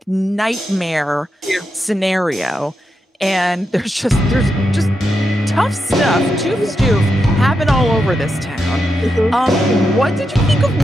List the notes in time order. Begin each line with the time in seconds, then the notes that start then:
0.53 closed hi-hat
1.42 closed hi-hat
2.32 closed hi-hat
3.22 closed hi-hat
4.11 C2, kick, crash
4.55 G2
5.00 G#2, crash
5.90 A#2, snare, crash
6.79 G2, kick, crash
7.24 kick
7.68 D#2, kick, crash
8.58 F2, crash
9.46 G#2, snare, crash
10.36 A#2, kick, crash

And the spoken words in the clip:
nightmare Yeah. scenario, and there's just there's just tough stuff, toof Yeah. stoof, happen all over this town. Mhm. Um, what did you think of